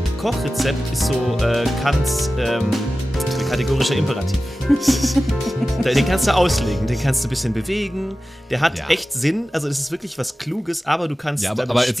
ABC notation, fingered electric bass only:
X:1
M:4/4
L:1/16
Q:"Swing 16ths" 1/4=112
K:Bbdor
V:1 name="Fingered electric bass" clef=bass
z2 B,,, z B,,,3 B,, z B,,2 z B,,, z C,,2 | C,,2 z G,, z C,,3 C,2 C,,2 z G,, z G,, | z2 C,, z C,,3 C, z C,2 z C,, z C,,2 | B,,,16- |
B,,,16 |]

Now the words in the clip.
Kochrezept ist so äh, Kants ähm, kategorischer Imperativ. So. Den kannst du auslegen, den kannst du ein bisschen bewegen. Der hat Ja. echt Sinn, also das ist wirklich was Kluges, aber du kannst Ja, aber, aber jetzt